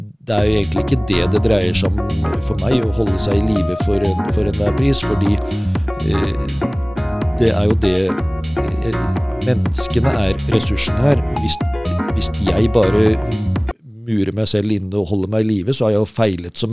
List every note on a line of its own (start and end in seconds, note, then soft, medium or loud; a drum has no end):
0.38 0.71 D#2 medium
0.38 0.58 F4 loud
0.38 0.58 F#4 loud
0.38 0.59 C#5 loud
0.38 kick loud
0.63 open hi-hat loud
0.76 0.85 C#2 medium
0.76 0.87 F#3 medium
0.76 0.87 C#4 medium
0.76 0.87 D#4 medium
0.76 1.06 F4 medium
0.76 0.87 F4 medium
0.76 1.07 F#4 medium
0.76 1.07 C#5 medium
0.88 kick loud
1.12 1.22 A#1 medium
1.12 1.25 F#3 medium
1.12 1.25 C#4 medium
1.12 1.25 D#4 medium
1.12 1.25 F4 medium
1.12 open hi-hat loud
1.26 1.34 F#2 medium
1.35 1.56 F#3 medium
1.35 1.56 C#4 medium
1.35 1.56 D#4 medium
1.35 1.56 F4 medium
1.35 muted clean electric guitar stroke medium
1.35 kick loud
1.49 muted clean electric guitar stroke soft
1.61 1.71 G#2 medium
1.61 open hi-hat loud
1.75 1.83 F#2 medium
1.85 kick loud
1.98 2.09 F4 medium
1.98 2.10 F#4 medium
1.98 2.10 C#5 medium
2.10 2.29 D#2 medium
2.10 open hi-hat loud
2.23 2.33 F#3 medium
2.23 2.33 C#4 medium
2.23 2.33 D#4 medium
2.23 2.33 G#4 medium
2.23 muted clean electric guitar stroke soft
2.33 2.53 F4 loud
2.33 2.53 B4 loud
2.33 2.53 C#5 loud
2.33 kick loud
2.58 open hi-hat loud
2.71 2.80 B2 medium
2.71 2.82 G#3 medium
2.71 2.82 B3 medium
2.71 2.82 C#4 medium
2.71 3.01 F4 medium
2.71 2.83 F4 medium
2.71 3.02 B4 medium
2.71 3.02 D#5 medium
2.83 kick loud
3.06 3.17 F1 medium
3.06 3.20 G#3 medium
3.06 3.20 B3 medium
3.06 3.20 D#4 medium
3.06 3.37 F4 medium
3.06 3.20 F4 medium
3.06 3.37 G#4 medium
3.06 3.38 D#5 loud
3.06 kick medium
3.06 open hi-hat loud
3.21 3.29 G#2 medium
3.31 3.50 D#2 medium
3.31 3.51 G#3 medium
3.31 3.51 B3 medium
3.31 3.51 D#4 medium
3.31 3.51 F4 medium
3.31 kick loud
3.44 muted clean electric guitar stroke soft
3.56 3.66 D#2 medium
3.56 3.79 D#5 medium
3.56 open hi-hat loud
3.80 4.03 F5 medium
3.80 kick loud
3.93 4.04 F4 medium
3.93 4.05 G#4 medium
3.93 4.05 D#5 medium
4.05 4.15 F2 medium
4.05 4.27 G#5 medium
4.05 open hi-hat loud
4.17 4.28 G#3 medium
4.17 4.28 B3 medium
4.17 4.28 D#4 medium
4.17 4.28 A#4 medium
4.17 muted clean electric guitar stroke soft
4.28 4.62 D#2 medium
4.28 4.48 F4 loud
4.28 4.48 F#4 loud
4.28 4.49 C#5 loud
4.28 kick loud
4.53 open hi-hat loud
4.66 4.75 C#2 medium
4.66 4.77 F#3 medium
4.66 4.77 C#4 medium
4.66 4.77 D#4 medium
4.66 4.97 F4 medium
4.66 4.78 F4 medium
4.66 4.97 F#4 medium
4.66 4.97 C#5 medium
4.78 kick loud
5.02 5.12 A#1 medium
5.02 5.15 F#3 medium
5.02 5.15 C#4 medium
5.02 5.15 D#4 medium
5.02 5.16 F4 medium
5.02 open hi-hat loud
5.16 5.24 F#2 medium
5.26 5.46 F#3 medium
5.26 5.46 C#4 medium
5.26 5.46 D#4 medium
5.26 5.46 F4 medium
5.26 muted clean electric guitar stroke medium
5.26 kick loud
5.40 muted clean electric guitar stroke soft
5.51 5.61 G#2 medium
5.51 open hi-hat loud
5.65 5.73 F#2 medium
5.75 kick loud
5.88 5.99 F4 medium
5.88 6.00 F#4 medium
5.88 6.00 C#5 medium
6.00 6.19 D#2 medium
6.00 open hi-hat loud
6.13 6.23 F#3 medium
6.13 6.23 C#4 medium
6.13 6.23 D#4 medium
6.13 6.23 G#4 medium
6.13 muted clean electric guitar stroke soft
6.23 6.43 F4 loud
6.23 6.43 B4 loud
6.23 6.44 C#5 loud
6.23 kick loud
6.49 open hi-hat loud
6.61 6.70 B2 medium
6.61 6.72 G#3 medium
6.61 6.72 B3 medium
6.61 6.73 C#4 medium
6.61 6.92 F4 medium
6.61 6.73 F4 medium
6.61 6.92 B4 medium
6.61 6.93 C#5 medium
6.73 kick loud
6.96 7.08 F1 medium
6.96 7.10 G#3 medium
6.96 7.10 B3 medium
6.96 7.10 D#4 medium
6.96 7.27 F4 medium
6.96 7.11 F4 medium
6.96 7.27 G#4 medium
6.96 7.28 D#5 loud
6.96 kick medium
6.96 open hi-hat loud
7.11 7.19 G#2 medium
7.21 7.46 D#2 medium
7.21 7.41 G#3 medium
7.21 7.41 B3 medium
7.21 7.41 D#4 medium
7.21 7.41 F4 medium
7.21 kick loud
7.35 muted clean electric guitar stroke soft
7.46 7.79 F2 medium
7.46 open hi-hat loud
7.70 kick loud
7.83 7.94 F4 medium
7.83 7.95 G#4 medium
7.83 7.95 D#5 medium
7.95 open hi-hat loud
8.08 8.18 G#3 medium
8.08 8.18 B3 medium
8.08 8.18 D#4 medium
8.08 8.19 A#4 medium
8.08 muted clean electric guitar stroke soft
8.18 8.52 D#2 medium
8.18 8.38 F4 loud
8.18 8.38 F#4 loud
8.18 8.39 C#5 loud
8.18 kick loud
8.44 open hi-hat loud
8.57 8.65 C#2 medium
8.57 8.67 F#3 medium
8.57 8.68 C#4 medium
8.57 8.68 D#4 medium
8.57 8.87 F4 medium
8.57 8.68 F4 medium
8.57 8.87 F#4 medium
8.57 8.88 C#5 medium
8.68 kick loud
8.92 9.03 A#1 medium
8.92 9.05 F#3 medium
8.92 9.06 C#4 medium
8.92 9.06 D#4 medium
8.92 9.06 F4 medium
8.92 open hi-hat medium
9.06 9.14 F#2 medium
9.16 9.36 F#3 medium
9.16 9.36 C#4 medium
9.16 9.36 D#4 medium
9.16 9.36 F4 medium
9.16 muted clean electric guitar stroke medium
9.16 kick loud
9.30 muted clean electric guitar stroke soft
9.41 9.52 G#2 medium
9.41 open hi-hat loud
9.55 9.63 F#2 medium
9.66 kick loud
9.78 9.90 F4 medium
9.78 9.90 F#4 medium
9.78 9.91 C#5 medium
9.90 10.09 D#2 medium
9.90 open hi-hat loud
10.03 10.13 F#3 medium
10.03 10.13 C#4 medium
10.03 10.13 D#4 medium
10.03 10.13 G#4 medium
10.03 muted clean electric guitar stroke soft
10.14 10.33 F4 loud
10.14 10.34 B4 medium
10.14 10.34 C#5 loud
10.14 kick loud
10.39 open hi-hat loud
10.52 10.61 B2 medium
10.52 10.62 G#3 medium
10.52 10.63 B3 medium
10.52 10.63 C#4 medium
10.52 10.82 F4 medium
10.52 10.63 F4 medium
10.52 10.82 B4 medium
10.52 10.83 C#5 medium
10.63 kick loud
10.87 10.98 F1 medium
10.87 11.00 G#3 medium
10.87 11.00 B3 medium
10.87 11.01 D#4 medium
10.87 11.17 F4 medium
10.87 11.01 F4 medium
10.87 11.18 G#4 medium
10.87 11.18 D#5 loud
10.87 kick medium
10.87 open hi-hat medium
11.01 11.09 G#2 medium
11.12 11.31 D#2 medium
11.12 11.31 G#3 medium
11.12 11.31 B3 medium
11.12 11.31 D#4 medium
11.12 11.31 F4 medium
11.12 kick loud
11.25 muted clean electric guitar stroke soft
11.36 11.47 D#2 medium
11.36 11.59 G#5 medium
11.36 open hi-hat loud
11.61 11.83 F5 medium
11.61 kick loud
11.74 11.85 F4 medium
11.74 11.85 G#4 medium
11.74 11.86 B4 medium
11.85 11.95 F2 medium
11.85 11.99 D#5 medium
11.85 open hi-hat loud
11.98 12.08 G#3 medium
11.98 12.08 B3 medium
11.98 12.08 D#4 medium
11.98 12.08 A#4 medium
11.98 muted clean electric guitar stroke soft
12.08 12.42 D#2 medium
12.08 12.28 F4 loud
12.08 12.29 F#4 loud
12.08 12.29 C#5 loud
12.08 kick loud
12.34 open hi-hat loud
12.47 12.56 C#2 medium
12.47 12.57 F#3 medium
12.47 12.58 C#4 medium
12.47 12.58 D#4 medium
12.47 12.77 F4 medium
12.47 12.58 F4 medium
12.47 12.77 F#4 medium
12.47 12.78 C#5 medium
12.58 kick loud
12.82 12.93 A#1 medium
12.82 12.95 F#3 medium
12.82 12.96 C#4 medium
12.82 12.96 D#4 medium
12.82 12.96 F4 medium
12.82 open hi-hat medium
12.97 13.04 F#2 medium
13.06 13.26 F#3 medium
13.06 13.26 C#4 medium
13.06 13.26 D#4 medium
13.06 13.26 F4 medium
13.06 muted clean electric guitar stroke medium
13.06 kick loud
13.20 muted clean electric guitar stroke soft
13.32 13.42 G#2 loud
13.32 open hi-hat medium
13.46 13.53 F#2 medium
13.56 kick loud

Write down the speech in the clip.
det er jo egentlig ikke det det dreier seg om for meg, å holde seg i live for, en, for enhver pris. Fordi det er jo det Menneskene er ressursen her. Hvis, hvis, jeg bare murer meg selv inne og holder meg i live, så har jeg jo feilet som